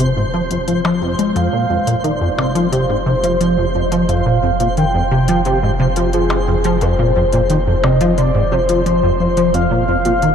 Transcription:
Already playing: sub bass F1, synth texture C5
0.00 analog synth bass C3, closed hi-hat
0.17 analog synth bass G#2
0.34 analog synth bass F3
0.51 analog synth bass F2, closed hi-hat
0.68 analog synth bass F3, closed hi-hat
0.85 analog synth bass F3, percussion blips
1.02 analog synth bass F2
1.19 analog synth bass G#3, closed hi-hat
1.35 sub bass F1, analog synth bass F2, analog synth lead F5, closed hi-hat
1.53 analog synth bass A#2
1.70 analog synth bass F2
1.87 analog synth bass A#2, closed hi-hat
2.04 analog synth bass D#3, analog synth lead D5, closed hi-hat
2.21 analog synth bass F2
2.38 analog synth bass C3, percussion blips
2.55 analog synth bass F3, closed hi-hat
2.72 analog synth bass C3, analog synth lead C5, closed hi-hat
2.89 analog synth bass G#2
3.06 analog synth bass C3, analog synth lead C5
3.23 analog synth bass F3, closed hi-hat
3.41 analog synth bass F3, closed hi-hat
3.58 analog synth bass F2
3.75 analog synth bass F2, analog synth lead D#5
3.92 analog synth bass F3, closed hi-hat
4.08 analog synth bass F2, analog synth lead F5, closed hi-hat
4.26 analog synth bass A#2
4.43 analog synth bass F2
4.60 analog synth bass A#2, closed hi-hat
4.77 analog synth bass D#3, analog synth lead G5, closed hi-hat
4.94 analog synth bass F2
5.11 analog synth bass C3
5.28 analog synth bass F3, closed hi-hat
5.45 analog synth bass C3, closed hi-hat
5.63 analog synth bass G#2
5.79 analog synth bass C3
5.96 analog synth bass F3, closed hi-hat
6.13 analog synth bass F3, analog synth lead G#4, closed hi-hat
6.30 analog synth bass F2, percussion blips
6.48 analog synth bass F2
6.64 analog synth bass F3, closed hi-hat
6.81 analog synth bass F2, analog synth lead C5, closed hi-hat
6.99 analog synth bass A#2
7.16 analog synth bass F2
7.33 analog synth bass A#2, closed hi-hat
7.50 analog synth bass D#3, closed hi-hat
7.67 analog synth bass F2
7.83 analog synth bass C3, analog synth lead D#5, percussion blips
8.01 analog synth bass F3, closed hi-hat
8.18 analog synth bass C3, analog synth lead D5, closed hi-hat
8.35 analog synth bass G#2
8.52 analog synth bass C3, analog synth lead C5
8.69 analog synth bass F3, closed hi-hat
8.86 analog synth bass F3, closed hi-hat
9.03 analog synth bass F2
9.20 analog synth bass F2
9.37 analog synth bass F3, closed hi-hat
9.54 analog synth bass F2, analog synth lead F5, closed hi-hat
9.71 analog synth bass A#2
9.88 analog synth bass F2
10.05 analog synth bass A#2, closed hi-hat
10.22 analog synth bass D#3, closed hi-hat

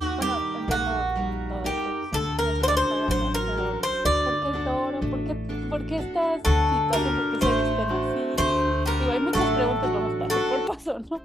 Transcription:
Already playing: upright bass D#2, steel-string acoustic guitar D#3, bouzouki F#4
0.20 steel-string acoustic guitar G3 D#4 A#4, bouzouki G4
0.68 upright bass A#1, steel-string acoustic guitar A#3, bouzouki F#4
1.16 steel-string acoustic guitar G3 D#4 A#4
1.64 steel-string acoustic guitar D#4 G4 A#4, bouzouki G4
2.13 upright bass D2, steel-string acoustic guitar D3, bouzouki A4
2.39 bouzouki A#4
2.60 steel-string acoustic guitar D4 F#4 A4, bouzouki C5
2.68 bouzouki D5
2.77 bouzouki C5
3.08 upright bass A1, steel-string acoustic guitar F#3, bouzouki C5
3.34 bouzouki A#4
3.57 steel-string acoustic guitar D4 F#4 A4
3.83 bouzouki C5
4.05 upright bass D2, steel-string acoustic guitar D3, bouzouki D5
4.53 steel-string acoustic guitar D4 F#4 A4
5.01 upright bass A1, steel-string acoustic guitar A3
5.49 steel-string acoustic guitar D4 F#4 A4
5.98 steel-string acoustic guitar D4 F#4 A4
6.45 upright bass D2, steel-string acoustic guitar D3, bouzouki F#3 A4
6.93 bouzouki G3 A#4, steel-string acoustic guitar D4 F#4
7.41 upright bass A1, bouzouki A3 C5, steel-string acoustic guitar A3
7.89 steel-string acoustic guitar D4 F#4 A4
8.38 upright bass D2, steel-string acoustic guitar D3, bouzouki A3 C5
8.86 bouzouki G3 A#4, steel-string acoustic guitar D4 F#4
9.33 upright bass A1, bouzouki F#3 A4, steel-string acoustic guitar A3
9.83 steel-string acoustic guitar D4 F#4 A4
10.30 bouzouki F#3 A4, steel-string acoustic guitar D4 F#4 A4

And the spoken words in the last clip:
Bueno, entiendo todo esto, que son fiestas paganas, pero ¿por qué el toro? ¿Por qué, ¿Por qué esta situación? ¿Por qué se visten así? Digo, hay muchas preguntas, vamos paso por paso, ¿no?